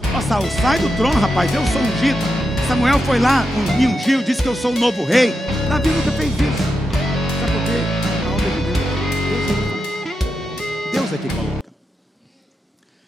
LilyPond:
<<
  \new Staff \with { instrumentName = "Lead electric guitar" } { \time 4/4 \key cis \minor \tempo 4 = 83 r8 e''4. fis''16 e''16 cis''8 cis''4 | r4 fis''8 cis''8 b'8 cis''4.~ | cis''8 r4 e''16 cis''4. b'8.~ | b'16 gis'4. fis'8. gis'8 r4 | }
  \new Staff \with { instrumentName = "Distorted electric guitar" } { \clef bass \time 4/4 \key cis \minor <cis, gis,>16 <cis, gis,>8 <d, a,>16 <cis, gis,>8 <fis, cis fis>8. <a, e a>4 <cis, gis,>16 <cis, gis,>16 <cis, gis,>16 | <fis, cis fis>4 <cis, gis,>16 r2 r16 <cis, gis,>8 | <cis, gis,>16 <cis, gis,>8 <d, a,>16 <cis, gis,>8 <fis, cis fis>8. <a, e a>4 <cis, gis,>16 <cis, gis,>16 <cis, gis,>16 | <fis, cis fis>4 <cis, gis,>16 r2 r16 <cis, gis,>8 | }
  \new Staff \with { instrumentName = "Distorted electric guitar" } { \clef bass \time 4/4 \key cis \minor <cis, gis,>16 <cis, gis,>8 <d, a,>16 <cis, gis,>8 <fis, cis fis>8. <a, e a>4 <cis, gis,>16 <cis, gis,>16 <cis, gis,>16 | <fis, cis fis>4 <cis, gis,>16 r2 r16 <cis, gis,>8 | <cis, gis,>16 <cis, gis,>8 <d, a,>16 <cis, gis,>8 <fis, cis fis>8. <a, e a>4 <cis, gis,>16 <cis, gis,>16 <cis, gis,>16 | <fis, cis fis>4 <cis, gis,>16 r2 r16 <cis, gis,>8 | }
  \new Staff \with { instrumentName = "Fingered electric bass" } { \clef bass \time 4/4 \key cis \minor cis,,16 cis,,8 d,,16 cis,,8 fis,,8. a,,4 cis,,16 cis,,16 cis,,16 | fis,,4 cis,,16 r2 r16 cis,,8 | cis,,16 cis,,8 d,,16 cis,,8 fis,,8. a,,4 cis,,16 cis,,16 cis,,16 | fis,,4 cis,,16 r2 r16 cis,,8 | }
  \new DrumStaff \with { instrumentName = "Drums" } \drummode { \time 4/4 <bd cymr>8 cymr16 <bd sn>16 <cymr sn>8 <bd cymr>8 cymr16 bd16 cymr8 <cymr sn>8 <bd cymr sn>8 | <bd cymr>8 cymr16 sn16 <cymr sn>8 cymr8 <bd cymr>8 cymr8 <cymr sn>8 sn16 tomfh16 | <cymc bd>8 cymr16 <bd sn>16 <cymr sn>8 <bd cymr>8 cymr16 bd16 cymr8 <cymr sn>8 <bd cymr sn>8 | <bd cymr>8 cymr16 sn16 <cymr sn>8 cymr8 <bd cymr>8 cymr8 <cymr sn>8 cymr8 | }
>>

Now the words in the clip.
Ó oh, Saul, sai do trono, rapaz, eu sou ungido. Samuel foi lá, me ungiu, disse que eu sou o novo rei. Davi nunca fez isso. Sabe por quê? A obra de Deus. Deus é que faz. Deus é que coloca.